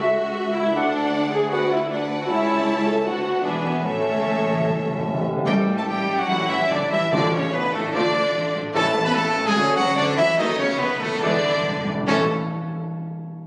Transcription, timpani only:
3.85 A2
3.93 A2
4.00 A2
4.08 A2
4.15 A2
4.21 A2
4.30 A2
4.38 A2
4.45 A2
4.53 A2
4.61 A2
4.68 A2
4.76 A2
4.83 A2
4.91 A2
4.99 A2
5.06 A2
5.14 A2
5.22 A2
5.30 A2
5.37 A2
5.46 A2
7.12 A2
8.76 A2
11.22 E2
11.30 E2
11.38 E2
11.46 E2
11.54 E2
11.63 E2
11.71 E2
11.79 E2
11.88 E2
11.96 E2
12.08 A2

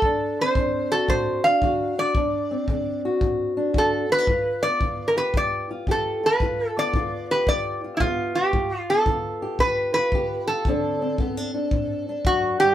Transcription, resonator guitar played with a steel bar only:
Already playing: A4
0.41 C5
0.92 A4
1.10 C5
1.44 F5
1.99 D5
3.78 A4
4.12 B4
4.63 D5
5.08 A#4
5.18 B4
5.37 D5
5.91 A4
6.26 B4
6.68 A4
6.79 D5
7.31 B4
7.49 D5
7.97 E4 F4
8.35 G4
8.79 F4
8.90 A4
9.60 B4
9.94 B4
10.47 A4
12.26 F#4
12.60 G4

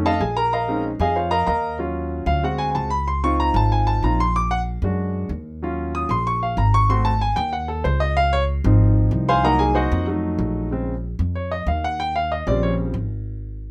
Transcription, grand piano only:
0.06 A4 D#5 F5 A5
0.21 G#4 G#5
0.37 A#4 A#5
0.53 A#4 D#5 F5 A#5
0.68 G#3 C4 C#4 D#4
1.00 G#4 D#5 F5 G#5
1.16 F4 C5 C#5 F5
1.31 A#4 D#5 F5 A#5
1.47 A#4 D#5 F5 A#5
1.79 F#3 C#4 F4
2.27 F5
2.43 G#3 C4 F#4 F#5
2.58 G#5
2.71 G#5
2.75 A5
2.90 B5
3.08 C6
3.24 C4 D#4 F4 C#6
3.40 A#5
3.56 A5
3.72 G#5
3.87 A5
4.04 C4 D#4 F4 A#5
4.20 C6
4.36 D6
4.51 F#5
4.84 G#3 D4 F#4
5.62 F#3 C#4 F4
5.95 D#6
6.11 C6
6.27 C#6
6.43 F5
6.58 A#5
6.74 C#6
6.89 A3 C4 F#4 C6
7.05 A5
7.21 G#5
7.36 G5
7.53 F#5
7.68 A4
7.84 C5
8.00 D#5
8.17 F5
8.33 C#5
8.65 F3 C4 D#4
9.29 C5 F5 G#5 C6
9.43 F#3 A#3 D#4 A#4 D#5 F#5 A#5
9.59 G#4 G#5
9.75 F#4 C5 D#5 F#5
10.07 F#3 A3 D#4
10.71 C#3 G#3 C4
11.35 C#5
11.51 D#5
11.68 F5
11.84 F#5
12.00 G5
12.16 F5
12.32 D#5
12.47 C#3 F3 G3 C4 D5
12.63 C#5

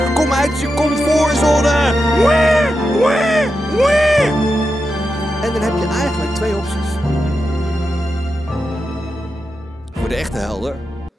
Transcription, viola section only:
Already playing: A#3 F4
1.35 C4
4.17 D4 F4
7.04 C4 G4
8.50 A4
9.96 F4

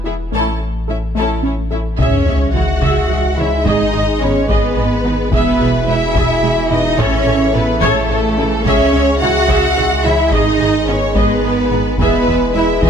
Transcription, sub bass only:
Already playing: E1
0.33 A1
1.99 C#2
3.66 G#1
5.33 E1
7.00 A1
8.66 C#2
10.33 G#1
12.00 E1

